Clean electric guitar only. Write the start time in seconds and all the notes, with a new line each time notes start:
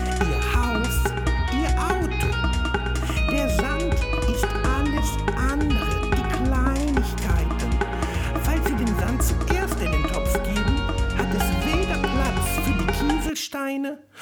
Already playing: F#4
0.21 G#4
0.63 A#4
1.27 A#4
1.48 F#4
2.11 G#4
2.33 A#4
3.17 D#5
3.59 C#5
4.02 B4
4.44 G#4
4.86 A#4
5.70 G#4
6.12 F#4
9.86 D#5
9.93 C#5
10.56 A#4
11.41 F4
11.62 G#4
12.04 F#4
12.46 F4
12.88 A#4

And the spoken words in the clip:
Ihr Haus, Ihr Auto. Der Sand ist alles andere, die Kleinigkeiten. Falls Sie den Sand zuerst in den Topf geben, hat es weder Platz für die Kieselsteine